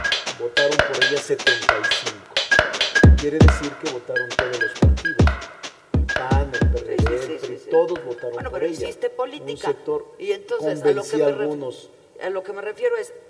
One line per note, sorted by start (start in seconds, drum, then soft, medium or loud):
0.04 claves soft
0.04 shaker soft
0.12 open hi-hat medium
0.27 shaker medium
0.57 open hi-hat medium
0.57 claves medium
0.72 shaker medium
0.79 finger snap loud
0.94 shaker soft
1.02 open hi-hat medium
1.02 claves medium
1.16 shaker medium
1.39 shaker soft
1.47 open hi-hat medium
1.47 claves medium
1.62 shaker medium
1.69 finger snap loud
1.84 claves soft
1.84 shaker soft
1.91 open hi-hat medium
2.06 shaker medium
2.37 open hi-hat medium
2.52 claves medium
2.52 shaker medium
2.59 finger snap loud
2.74 shaker soft
2.81 open hi-hat medium
2.95 claves medium
2.95 shaker medium
3.03 kick loud
3.18 shaker soft
3.41 kick loud
3.41 shaker medium
3.48 finger snap loud
3.63 shaker soft
3.86 shaker medium
4.16 claves soft
4.31 shaker medium
4.39 finger snap loud
4.53 shaker soft
4.61 claves medium
4.75 shaker medium
4.82 kick loud
4.97 shaker soft
5.05 claves medium
5.19 kick loud
5.19 shaker medium
5.27 finger snap loud
5.42 shaker soft
5.64 shaker medium
5.94 kick medium
6.09 claves medium
6.09 shaker medium
6.16 finger snap loud
6.31 kick loud
6.31 shaker soft
6.54 claves medium
6.54 shaker medium
6.61 kick loud
6.76 shaker soft
6.99 kick loud
6.99 shaker soft
7.06 finger snap loud
7.21 shaker soft
7.43 shaker medium
7.73 claves soft
7.88 shaker medium
7.96 finger snap loud
8.11 shaker soft
8.18 claves medium
8.33 shaker medium
8.40 kick loud
8.55 shaker soft
8.63 claves soft
8.77 kick loud
8.77 shaker soft
8.85 finger snap loud
9.00 shaker soft
9.23 shaker soft
9.52 kick medium
9.68 claves medium
9.68 shaker medium
9.75 finger snap loud
9.90 kick loud
9.90 shaker soft
10.13 claves medium
10.13 shaker medium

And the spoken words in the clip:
Votaron por ella 75. Quiere decir que votaron todos los partidos. El PAN, el PRD, Sí, sí, sí, el PRI, sí, todos votaron Bueno, por pero ella. hiciste política. Un sector y entonces, a lo, que me a ref- algunos. a lo que me refiero es,